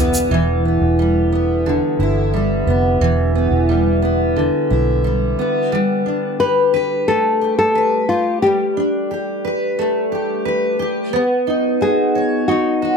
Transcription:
Already playing: fingered electric bass E1, steel-string acoustic guitar D3 E3 G3 B3 E4, grand piano G3 D4 E4 B4
0.14 shaker
0.31 fingered electric bass E1, steel-string acoustic guitar E3
0.65 steel-string acoustic guitar B3
0.81 fingered electric bass E1
0.99 steel-string acoustic guitar G3
1.32 steel-string acoustic guitar B3
1.66 steel-string acoustic guitar D3
1.99 fingered electric bass G1, steel-string acoustic guitar E4
2.34 steel-string acoustic guitar G3
2.67 fingered electric bass F1, steel-string acoustic guitar B3
3.01 fingered electric bass E1, steel-string acoustic guitar E3
3.35 steel-string acoustic guitar B3
3.51 fingered electric bass E1
3.69 steel-string acoustic guitar G3
4.02 steel-string acoustic guitar B3
4.36 steel-string acoustic guitar D3
4.70 fingered electric bass B1, steel-string acoustic guitar E4
5.04 steel-string acoustic guitar G3
5.39 steel-string acoustic guitar B3
5.72 steel-string acoustic guitar G3
6.06 steel-string acoustic guitar D4
6.40 steel-string acoustic guitar G4, nylon-string guitar B4
6.74 steel-string acoustic guitar B4
7.08 steel-string acoustic guitar A3, nylon-string guitar A4
7.41 steel-string acoustic guitar G4
7.59 nylon-string guitar A4
7.75 steel-string acoustic guitar B4
8.09 nylon-string guitar F4, steel-string acoustic guitar G4
8.42 steel-string acoustic guitar G3, nylon-string guitar G4
8.77 steel-string acoustic guitar D4
9.11 steel-string acoustic guitar G4
9.45 steel-string acoustic guitar B4
9.79 steel-string acoustic guitar A3
10.12 steel-string acoustic guitar G4
10.45 steel-string acoustic guitar B4
10.79 steel-string acoustic guitar G4
11.13 steel-string acoustic guitar B3
11.47 steel-string acoustic guitar D#4
11.81 steel-string acoustic guitar F#4, nylon-string guitar G#4
12.15 steel-string acoustic guitar C#5
12.48 steel-string acoustic guitar D#4, nylon-string guitar F#4
12.82 steel-string acoustic guitar F#4

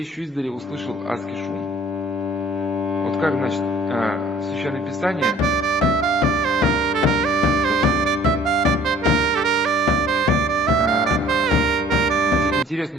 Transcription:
0.49 viola da gamba G2
5.22 shawm C5
5.39 viola da gamba G2, shawm D5, frame drum
5.62 shawm D5
5.81 shawm E5, frame drum
6.02 shawm F5, frame drum
6.22 shawm D5, frame drum
6.45 shawm C5
6.62 shawm A#4, frame drum
6.94 shawm A4
7.03 shawm A#4, frame drum
7.23 shawm D5, frame drum
7.43 frame drum
7.64 shawm C5
7.83 shawm D5, frame drum
8.06 shawm D5
8.24 shawm E5, frame drum
8.45 shawm F5, frame drum
8.65 shawm D5, frame drum
8.85 shawm C5
9.03 shawm A#4, frame drum
9.35 shawm G4 A4
9.44 shawm A#4
9.65 shawm D5
9.87 frame drum
10.07 shawm C5, frame drum
10.28 viola da gamba G2, shawm D5, frame drum
10.48 shawm D5
10.67 shawm E5, frame drum
10.87 shawm F5, frame drum
11.06 shawm D5
11.11 frame drum
11.28 shawm C5
11.49 shawm A#4, frame drum
11.90 shawm A#4, frame drum
12.10 shawm D5, frame drum
12.32 frame drum
12.52 shawm C5

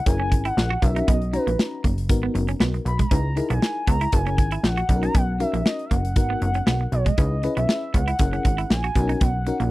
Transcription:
0.06 analog synth bass F#1, fm electric piano C#4 E4 G#4 A#4, soft synth lead G#5, kick, closed hi-hat
0.20 clean electric guitar C#4
0.32 analog synth bass G#1, muted clean electric guitar stroke, kick, closed hi-hat
0.45 clean electric guitar E4, soft synth lead F#5, closed hi-hat
0.57 analog synth bass A#1, snare
0.70 clean electric guitar F#4
0.82 analog synth bass B1, fm electric piano C#4 D#4 F#4 A#4, soft synth lead E5, muted clean electric guitar stroke, kick, closed hi-hat
0.96 clean electric guitar D#4, closed hi-hat
1.07 analog synth bass B1, clean electric guitar B3, soft synth lead D#5, kick, closed hi-hat
1.22 closed hi-hat
1.33 fm electric piano C#4 D#4 F#4 A#5, soft synth lead B4, muted clean electric guitar stroke, closed hi-hat
1.47 analog synth bass A#1, clean electric guitar A#3, closed hi-hat
1.59 snare
1.84 analog synth bass F#1, clean electric guitar A#3, kick, closed hi-hat
1.98 closed hi-hat
2.09 analog synth bass G#1, fm electric piano B3 D#4 F#4 A#4, kick, closed hi-hat
2.23 clean electric guitar B3
2.35 analog synth bass F#1, muted clean electric guitar stroke, closed hi-hat
2.48 clean electric guitar C#4, closed hi-hat
2.60 analog synth bass B1, clean electric guitar B3, snare
2.74 muted clean electric guitar stroke, closed hi-hat
2.85 analog synth bass B1, soft synth lead B5, closed hi-hat
2.99 clean electric guitar G#3, soft synth lead A#5, kick, closed hi-hat
3.11 analog synth bass C#2, clean electric guitar C#4, fm electric piano D#4 E4 G#4 B4, kick, closed hi-hat
3.36 fm electric piano D#4 E4 G#4 A#4, muted clean electric guitar stroke, closed hi-hat
3.50 analog synth bass B1, clean electric guitar B3, soft synth lead G#5, closed hi-hat
3.62 muted clean electric guitar stroke, snare
3.87 analog synth bass C#2, clean electric guitar B3, soft synth lead A#5, kick, closed hi-hat
4.01 clean electric guitar E4, closed hi-hat
4.12 analog synth bass F#1, fm electric piano C#4 E4 G#4 A#4, soft synth lead G#5, kick, closed hi-hat
4.26 clean electric guitar C#4, closed hi-hat
4.38 analog synth bass G#1, muted clean electric guitar stroke, kick, closed hi-hat
4.51 clean electric guitar E4, closed hi-hat
4.63 analog synth bass A#1, soft synth lead F#5, snare
4.77 clean electric guitar F#4, closed hi-hat
4.89 analog synth bass B1, fm electric piano C#4 D#4 F#4 A4, muted clean electric guitar stroke, kick, closed hi-hat
4.96 fm electric piano A#4
5.03 clean electric guitar D#4, soft synth lead A#5, closed hi-hat
5.15 analog synth bass B1, clean electric guitar B3, soft synth lead F#5, kick, closed hi-hat
5.40 fm electric piano C#4 D#4 F#4 A#4, soft synth lead E5, muted clean electric guitar stroke, closed hi-hat
5.53 analog synth bass A#1, clean electric guitar A#3, closed hi-hat
5.66 soft synth lead D#5, snare
5.79 closed hi-hat
5.85 soft synth lead F5
5.91 analog synth bass F#1, clean electric guitar A#3, soft synth lead F#5, kick, closed hi-hat
6.05 closed hi-hat
6.16 analog synth bass G#1, fm electric piano B3 D#4 F#4 A#4, kick, closed hi-hat
6.30 clean electric guitar B3
6.42 analog synth bass F#1, muted clean electric guitar stroke, closed hi-hat
6.54 clean electric guitar C#4, closed hi-hat
6.67 analog synth bass B1, clean electric guitar B3, snare
6.81 muted clean electric guitar stroke
6.92 analog synth bass B1, soft synth lead C#5, closed hi-hat
7.06 clean electric guitar G#3, soft synth lead D#5, kick, closed hi-hat
7.18 analog synth bass C#2, clean electric guitar C#4, fm electric piano D#4 E4 G#4 B4, kick, closed hi-hat
7.43 fm electric piano C#4 E4 G#4 B4, muted clean electric guitar stroke, closed hi-hat
7.57 analog synth bass B1, clean electric guitar B3, soft synth lead E5, closed hi-hat
7.69 muted clean electric guitar stroke, snare
7.94 analog synth bass C#2, clean electric guitar B3, soft synth lead F#5, kick, closed hi-hat
8.08 clean electric guitar E4, closed hi-hat
8.19 analog synth bass F#1, fm electric piano C#4 E4 G#4 A#4, kick, closed hi-hat
8.33 clean electric guitar C#4, closed hi-hat
8.45 analog synth bass G#1, muted clean electric guitar stroke, kick, closed hi-hat
8.58 clean electric guitar E4, closed hi-hat
8.70 analog synth bass A#1, soft synth lead G#5, snare
8.84 clean electric guitar F#4, closed hi-hat
8.95 analog synth bass B1, fm electric piano C#4 D#4 F#4 A#4, muted clean electric guitar stroke, kick, closed hi-hat
9.09 clean electric guitar D#4, closed hi-hat
9.21 analog synth bass B1, clean electric guitar B3, soft synth lead F#5, kick, closed hi-hat
9.46 fm electric piano C#4 D#4 F#4 A#4, muted clean electric guitar stroke, closed hi-hat
9.60 analog synth bass A#1, clean electric guitar A#3, closed hi-hat

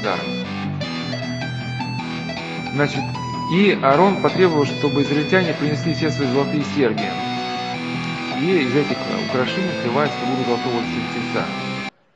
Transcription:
0.04 overdriven electric guitar B2 F#3, lead electric guitar B4
0.08 overdriven electric guitar B3
0.25 overdriven electric guitar B2 F#3
0.44 overdriven electric guitar G2 D3 G3
0.63 overdriven electric guitar G2 D3
0.81 overdriven electric guitar E2 B2 E3, lead electric guitar D5
1.03 overdriven electric guitar E2 B2
1.12 lead electric guitar E5
1.22 overdriven electric guitar E2 B2, lead electric guitar E5
1.41 overdriven electric guitar E2 B2, lead electric guitar G5
1.60 overdriven electric guitar E2 B2
1.80 overdriven electric guitar E2 B2, lead electric guitar A5
1.98 overdriven electric guitar E2 B2 E3, lead electric guitar G5
2.19 overdriven electric guitar E2 B2
2.29 lead electric guitar E5
2.36 overdriven electric guitar E2 B2 E3, lead electric guitar G5
2.57 overdriven electric guitar E2 B2
2.67 lead electric guitar G5
2.76 overdriven electric guitar E2 B2
2.95 overdriven electric guitar E2 B2, lead electric guitar A5
3.14 overdriven electric guitar E2 B2, lead electric guitar B5
3.34 overdriven electric guitar E2 B2
3.52 overdriven electric guitar A2 E3 A3
3.72 overdriven electric guitar A2 E3
3.90 overdriven electric guitar E2 B2 E3, lead electric guitar G5
4.10 overdriven electric guitar E2 B2
4.29 overdriven electric guitar E2 B2, lead electric guitar E5
4.49 overdriven electric guitar E2 B2
4.67 overdriven electric guitar E2 B2, lead electric guitar B4
4.87 overdriven electric guitar E2 B2
5.06 overdriven electric guitar E2 B2 E3, lead electric guitar B4
5.26 overdriven electric guitar E2 B2
5.44 overdriven electric guitar E2 B2 E3, lead electric guitar E5
5.64 overdriven electric guitar E2 B2
5.83 overdriven electric guitar E2 B2
6.03 overdriven electric guitar E2 B2
6.21 overdriven electric guitar B2 F#3 B3
6.41 overdriven electric guitar B2 F#3
6.60 overdriven electric guitar G2 D3 G3
6.80 overdriven electric guitar G2 D3
6.98 overdriven electric guitar B2 F#3 B3, lead electric guitar F#5
7.18 overdriven electric guitar B2 F#3 B3
7.36 overdriven electric guitar B2 F#3 B3
7.56 overdriven electric guitar B2 F#3 B3
7.74 overdriven electric guitar E2 B2 E3, lead electric guitar G5
7.94 overdriven electric guitar E2 B2 E3
8.14 overdriven electric guitar E2 B2 E3
8.32 overdriven electric guitar C3 G3 C4, lead electric guitar G5
8.51 overdriven electric guitar C3 G3 C4
8.72 overdriven electric guitar C3 G3 C4
8.90 overdriven electric guitar C3 G3 C4, lead electric guitar E5
9.09 overdriven electric guitar A2 E3 A3
9.28 overdriven electric guitar A2 E3 A3, lead electric guitar E5
9.47 overdriven electric guitar A2 E3 A3, lead electric guitar C5
9.67 overdriven electric guitar A2 E3 A3
9.86 overdriven electric guitar A2 E3 A3
10.04 overdriven electric guitar B2 F#3 B3, lead electric guitar F#5
10.24 overdriven electric guitar B2 F#3 B3
10.44 overdriven electric guitar B2 F#3 B3
10.63 overdriven electric guitar B2 F#3 B3
10.82 overdriven electric guitar E2 B2 E3, lead electric guitar G5
11.02 overdriven electric guitar E2 B2 E3
11.21 overdriven electric guitar E2 B2 E3
11.40 overdriven electric guitar C3 G3 C4, lead electric guitar G5
11.60 overdriven electric guitar C3 G3 C4
11.79 overdriven electric guitar C3 G3 C4

